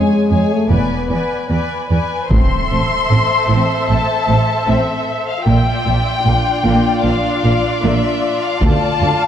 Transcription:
Already playing: G#3 G#4 C#5 G#5
0.29 F2 G#4 C#5 G#5
0.51 A3
0.69 E1 E2 B3 B4 D5 G#5
1.09 E2 B4 D5 G#5
1.50 E2 B4 D5 G#5
1.90 E2 B4 D5 G#5
2.30 A1 A2 C4 A4 C5 E5 C6, taiko, impact
2.71 A1 A2 C4
3.10 A1 A2 C4
3.49 A1 A2 C4
3.89 A1 A2 C4 A5
4.28 A1 A2 C4
4.68 A1 A2 C4 E5
5.27 F5
5.46 A#1 A#2 A#3 F4 D5 G5
5.86 A#1 A#2 A#3
6.25 A#1 A#2 A#3 D4
6.65 A#1 A#2 A#3
7.04 A#1 A#2 A#3 F5
7.44 A#1 A#2 A#3
7.83 A#1 A#2 A#3 E5
8.42 F5
8.62 D2 A3 F5 A5, taiko
9.01 D2 A3

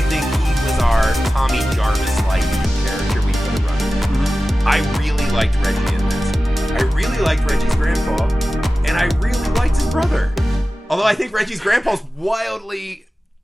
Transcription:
Already playing: G3 C4 D#4 C5 D#5
0.00 C2 C4 D#4 G4 D#5 G5
0.11 open hi-hat
0.22 C2 C4 D#4 G4 D#5 A5, closed hi-hat, cabasa
0.34 kick, clap, closed hi-hat, cabasa
0.45 C2 C4 D#4 G4 D#5 G5, closed hi-hat, cabasa
0.57 open hi-hat
0.68 cabasa
0.80 C2 C4 D#4 G4 A#4 D#5 G5, kick, closed hi-hat, cabasa
0.91 closed hi-hat, cabasa
1.03 open hi-hat
1.14 C2 C4 D#4 G4 D#5 G5, closed hi-hat, cabasa
1.26 kick, clap, closed hi-hat, cabasa
1.37 closed hi-hat, cabasa
1.49 C2 C4 D#4 G4 D#5 F5, open hi-hat
1.61 closed hi-hat, cabasa
1.72 kick, closed hi-hat, cabasa
1.84 C2 C4 D#4 G4 D#5 G5, closed hi-hat, cabasa
1.95 open hi-hat
2.07 C2 C4 D#4 G4 D#5 A5, clap, closed hi-hat, cabasa
2.18 kick, clap, closed hi-hat, cabasa
2.30 C2 C4 D#4 G4 D#5 G5, closed hi-hat, cabasa
2.42 snare, open hi-hat
2.53 snare, closed hi-hat, cabasa
2.63 G1 G2 G3 A#3 D4 G4 A#4 D5 G5, kick, closed hi-hat, downlifter
2.76 closed hi-hat
2.88 open hi-hat
2.99 G1 A#3 D4 G4 D5 G5, closed hi-hat
3.10 kick, clap, closed hi-hat
3.22 closed hi-hat
3.34 G1 A#3 D4 G4 D5 F5, open hi-hat
3.45 closed hi-hat
3.57 kick, closed hi-hat
3.68 G1 A#3 D4 G4 D5 G5, closed hi-hat
3.79 G2 G3 A#3 D4 A#4, open hi-hat
3.91 G1 A#3 D4 G4 D5 A5, closed hi-hat
4.02 G2 G3 A#3 D4 A#4, kick, clap, closed hi-hat
4.14 G1 A#3 D4 G4 D5 G5, closed hi-hat
4.26 open hi-hat
4.48 G1 G2 G3 A#3 D4 G4 A#4 D5 G5, kick, closed hi-hat
4.61 closed hi-hat
4.72 open hi-hat
4.84 G1 A#3 D4 G4 D5 G5, closed hi-hat
4.95 kick, clap, closed hi-hat
5.07 closed hi-hat
5.18 G1 A#3 D4 G4 D5 F5, open hi-hat
5.30 closed hi-hat
5.41 kick, closed hi-hat
5.53 G1 A#3 D4 G4 D5 G5, closed hi-hat
5.64 G2 G3 A#3 D4 A#4, open hi-hat
5.76 G1 A#3 D4 G4 D5 A5, clap, closed hi-hat
5.87 G2 G3 A#3 D4 A#4, kick, clap, closed hi-hat
5.99 G1 A#3 D4 G4 D5 G5, closed hi-hat
6.11 open hi-hat
6.22 closed hi-hat
6.33 D#1 G3 A#3 D#4 G4 A#4 D#5 G5, kick, closed hi-hat
6.45 closed hi-hat
6.57 open hi-hat
6.68 D#1 A#3 D#4 G4 D#5 G5, closed hi-hat
6.80 kick, clap, closed hi-hat
6.91 closed hi-hat
7.03 D#1 A#3 D#4 G4 D#5 F5, open hi-hat
7.14 closed hi-hat
7.26 kick, closed hi-hat
7.37 D#1 A#3 D#4 G4 D#5 G5, closed hi-hat
7.48 G3 A#3 D#4 A#4, open hi-hat
7.61 D#1 A#3 D#4 G4 D#5 A#5, closed hi-hat
7.72 G3 A#3 D#4 A#4, kick, clap, closed hi-hat
7.84 D#1 A#3 D#4 G4 D#5 G5, closed hi-hat
7.95 open hi-hat
8.17 D#1 G3 A#3 D#4 G4 A#4 D#5 G5, kick, closed hi-hat
8.30 closed hi-hat
8.41 open hi-hat
8.53 D#1 A#3 D#4 G4 D#5 G5, closed hi-hat
8.64 kick, clap, closed hi-hat
8.76 closed hi-hat
8.87 D#1 A#3 D#4 G4 D#5 F5, open hi-hat
8.99 closed hi-hat
9.11 kick, closed hi-hat
9.22 D#1 A#3 D#4 G4 D#5 G5, closed hi-hat
9.34 open hi-hat
9.45 D#1 A#3 D#4 G4 D#5 A#5, clap, closed hi-hat
9.56 kick, clap, closed hi-hat
9.68 D#2 A#3 D#4 G4 D#5 G5, closed hi-hat
9.80 open hi-hat
9.91 closed hi-hat
10.01 G1 G3 A#3 D4 G4 A#4 D5 G5, kick
10.36 G1 G3 A#3 D4 G4 A#4 D5 G5, kick

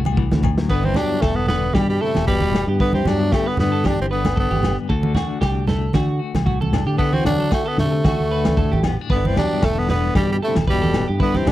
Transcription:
Already playing: C2 A2 D3 A3 D4 F#4
0.05 high conga, low agogo
0.17 E3, kick
0.31 D2, snare, high conga
0.43 F#3, kick, low conga, low agogo
0.58 snare
0.69 G1 G2 D3 B3 D4 B4, kick, crash
0.74 E4
0.83 E3 C4, high conga
0.94 F#3 B3 D4 G4, snare, high conga, low conga, low agogo
1.21 E1 D3 A3 A4, kick, snare, low agogo
1.35 D3 B3
1.47 D3 B3 B4, snare, low conga
1.73 G2 B2 G3 G4, muted clean electric guitar stroke, kick, snare, high conga, low agogo
1.87 B2 G3
2.00 C3 A3 E4 A4
2.15 E1, snare, high conga, low agogo
2.27 G2 B2 G3 B4, kick, snare
2.41 B4, high conga
2.53 B3, snare, low conga, low agogo
2.67 G2 G4
2.80 G2 D3 B3 E4 B4, kick
2.93 C4 G4, high conga
2.97 E3
3.05 G2 F#3 B3 D4, snare, high conga, low conga, low agogo
3.32 D3 A3 G4, kick, snare, low agogo
3.46 D3 B3 B4
3.57 G2 D3 B3, snare, low conga
3.72 A4
3.84 G3 D4 G4, kick, snare, high conga, low agogo
4.00 G1 E3 C4
4.11 D3 B3 B4, muted clean electric guitar stroke
4.25 snare, high conga, low agogo
4.36 G2 D3 B3 A4, kick
4.51 G1 G4, high conga
4.63 B3, snare, low conga, low agogo
4.89 D2 D3 A3 D4 F#4 A4, kick
5.03 high conga
5.15 D4 F#4, snare, high conga, low conga, low agogo
5.41 C2 G4, kick, snare, low agogo
5.67 A3 A4, snare, low conga
5.93 D3 F#4, muted clean electric guitar stroke, kick, snare, high conga, low agogo
6.19 F#4
6.35 C2, snare, high conga, low agogo
6.45 A2 F#4, kick
6.61 A4, high conga
6.73 D4, snare, low conga, low agogo
6.86 D3 G4
6.98 D3 B3 E4 A4, kick
7.13 E3 C4 F#4, high conga
7.25 D3 F#3 B3 D4, snare, high conga, low conga, low agogo
7.40 A4, muted clean electric guitar stroke
7.51 A3 F#4, kick, snare, low agogo
7.56 D3
7.66 B3 A4
7.70 D3
7.78 D3 A3, snare, low conga
7.83 C3
7.92 muted clean electric guitar stroke
8.04 A3 F#4, kick, snare, high conga, low agogo
8.10 D3
8.20 D2
8.31 F#4 B4
8.45 snare, high conga, low agogo
8.57 A2 A4, kick, low conga
8.71 A1 G4, high conga
8.83 B3, snare, low conga, low agogo
9.01 D4
9.10 G1 G2 D3 B3 B4, kick
9.14 D3 B3 D4 E4
9.25 E3 C4, high conga
9.36 F#3 D4 G4, snare, high conga, low conga, low agogo
9.41 B3
9.62 E1 A3 A4, kick, snare, low agogo
9.67 D3
9.79 D3 B3
9.88 D3 B3 B4, snare, low conga
9.94 D3
10.15 G2 G3 D4 G4, kick, snare, high conga, low agogo
10.19 B2
10.32 B2 G3
10.42 C3 A3 E4 A4
10.55 E1, snare, high conga, low agogo
10.67 G2 B2 G3 B4, kick
10.82 A4, high conga
10.94 B3, snare, low conga, low agogo
11.08 G2 G4
11.20 G2 D3 B3 E4 B4, kick
11.34 E3 C4 G4, snare, high conga
11.46 G2 F#3 D4, snare, high conga, low conga, low agogo

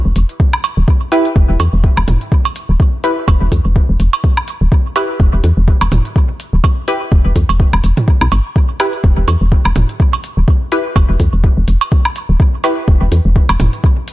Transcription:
0.05 E1
0.16 E1, open hi-hat
0.29 open hi-hat
0.40 kick
0.53 low woodblock
0.64 open hi-hat, cowbell
0.77 D1
0.88 kick
1.12 E4 G4 B4, open hi-hat
1.25 open hi-hat
1.36 E1, kick
1.49 E1
1.60 E2, open hi-hat, cowbell
1.73 E1
1.84 kick
1.97 E1, low woodblock
2.08 E1, mid tom, open hi-hat
2.21 open hi-hat
2.32 kick
2.45 cowbell
2.56 open hi-hat
2.69 D1
2.80 kick
3.04 E4 G4 B4, open hi-hat
3.28 E1, kick, cowbell
3.41 E1
3.52 E2, kick, open hi-hat
3.65 E1
3.76 kick
3.89 E1
4.00 E1, open hi-hat
4.13 open hi-hat, cowbell
4.24 kick
4.37 low woodblock
4.48 open hi-hat
4.61 D1
4.72 kick
4.96 E4 G4 B4, open hi-hat, cowbell
5.20 E1, kick
5.33 E1
5.44 E2, open hi-hat
5.57 E1
5.68 kick
5.81 E1, cowbell, low woodblock
5.92 E1, mid tom, open hi-hat
6.05 open hi-hat
6.16 kick
6.40 open hi-hat
6.53 D1
6.64 kick, cowbell
6.88 E4 G4 B4, open hi-hat
7.12 E1, kick
7.25 E1
7.36 E2, kick, open hi-hat
7.49 E1, cowbell
7.60 kick
7.73 E1, low woodblock
7.84 E1, open hi-hat
7.97 mid tom, open hi-hat
8.08 kick
8.21 B1, low woodblock
8.32 G1, open hi-hat, cowbell
8.56 kick
8.80 E4 G4 B4, open hi-hat, low woodblock
8.93 open hi-hat
9.04 E1, kick
9.17 E1
9.28 E2, open hi-hat, cowbell
9.41 E1
9.52 kick
9.65 E1, low woodblock
9.76 E1, mid tom, open hi-hat
9.89 open hi-hat
10.00 kick
10.13 cowbell
10.24 open hi-hat
10.37 D1
10.48 kick
10.72 E4 G4 B4, open hi-hat
10.96 E1, kick, cowbell
11.09 E1
11.20 E2, kick, open hi-hat
11.33 E1
11.44 kick
11.57 E1
11.68 E1, open hi-hat
11.81 open hi-hat, cowbell
11.92 kick
12.05 low woodblock
12.16 open hi-hat
12.29 D1
12.40 kick
12.64 E4 G4 B4, open hi-hat, cowbell
12.88 E1, kick
13.01 E1
13.12 E2, open hi-hat
13.25 E1
13.36 kick
13.49 E1, cowbell, low woodblock
13.60 E1, mid tom, open hi-hat
13.73 open hi-hat
13.84 kick
14.08 open hi-hat

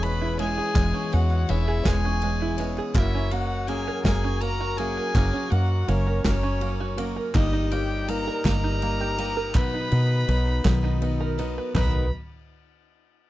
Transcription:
Already playing: E1 E2 E3 G#3 B3 C#4 E4 G#4 B4 C#5 E5
0.03 G#3 C#4 E4 B4 C#5 B5, ride
0.22 E4
0.37 G#3 B3 C#4 E4 G#4 B4 C#5 G#5, ride
0.58 G#4
0.74 E1 E2 E3 G#3 B3 C#4 E4 G#4 B4 C#5, kick, clap, ride
0.94 C#4
1.12 E2 G#3 C#4 E4 F#4 B4 C#5 F#5, clap, ride
1.31 clap
1.48 E1 G#3 B3 C#4 E4 G#4 B4 C#5 E5, clap, ride
1.68 G#4, clap
1.84 E1 E3 G#3 B3 C#4 E4 G#4 B4 C#5 G#5, kick, snare, clap, ride
2.05 C#4
2.22 G#3 C#4 E4 B4 C#5, ride
2.41 E4, clap
2.57 G#3 B3 C#4 E4 G#4 B4 C#5 E5, clap, ride
2.78 G#4, clap
2.94 F#1 F#2 F#3 A#3 C#4 E4 F#4 A#4 C#5 E5, kick, clap, ride
3.15 C#4
3.31 F#3 A#3 C#4 F#4 A#4 D#5 F#5, clap, ride
3.67 F#3 A#3 C#4 F#4 G#4 A#4 C#5 G#5, ride
3.88 A#4
4.04 F#1 F#3 A#3 C#4 F#4 G#4 A#4 E5 G#5, kick, snare, clap, ride
4.24 C#4
4.41 F#3 A#3 C#4 A#4 C#5 A#5, ride
4.61 F#4
4.77 F#3 A#3 C#4 F#4 G#4 A#4 E5 G#5, ride
4.97 A#4
5.14 F#1 F#2 F#3 A#3 C#4 F#4 A#4 C#5, kick, clap, ride
5.33 C#4
5.50 F#2 F#3 A#3 C#4 F#4 A#4 D#5 F#5, ride
5.87 F#1 F#3 A#3 C#4 F#4 A#4 C#5 E5, ride
6.07 A#4
6.24 F#1 F#3 A#3 C#4 F#4 A#4 C#5, kick, snare, clap, ride
6.43 C#4
6.60 F#3 A#3 C#4 A#4 C#5, ride
6.80 F#4
6.96 F#3 A#3 C#4 F#4 A#4 C#5, ride
7.16 A#4
7.34 G1 G2 G3 A#3 D#4 G4 A#4 D#5, kick, clap, ride
7.53 D#4
7.71 G3 A#3 D#4 G4 A#4 C#5 G5, clap, ride
8.08 G3 A#3 D#4 G4 A#4 D#5 A#5, ride
8.27 A#4
8.45 G1 G3 A#3 D#4 G4 A#4 D#5 A#5, kick, snare, clap, ride
8.64 D#4
8.82 G3 A#3 D#4 A#4 D#5, ride
9.01 G4
9.18 G3 A#3 D#4 G4 A#4 D#5, ride
9.37 A#4
9.55 B1 B2 D#3 F#3 B3 D#4 A#4 B4 D#5 B5, kick, clap, ride
9.74 D#4
9.91 B2 F#3 B3 D#4 A#4 D#5, ride
10.27 B1 F#3 B3 D#4 A#4 C#5, ride
10.47 clap
10.64 B1 B2 D#3 F#3 B3 D#4 A#4 D#5, kick, snare, clap, ride
10.84 D#4, clap
11.01 F#3 B3 D#4 A#4 D#5, ride
11.20 A#4
11.38 F#3 B3 D#4 A#4 D#5, clap, ride
11.58 B4
11.74 B1 B2 D#3 F#3 B3 D#4 A#4 B4 D#5 B5, kick, clap, floor tom, splash

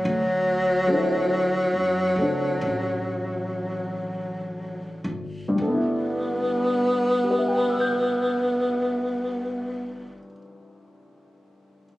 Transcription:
Already playing: F#3
0.05 D2
0.87 F#3 A3 C4 D4
0.93 E4
1.74 F#2
2.16 C#2 A3
2.21 C4 D4
2.61 A1
5.04 G#1
5.48 G2
5.55 G1 G3
5.60 A3 B3
5.67 B3
5.74 E4
7.24 G4
7.31 B4
7.38 E5
7.48 G5
7.58 B5
7.69 E6
7.80 G6

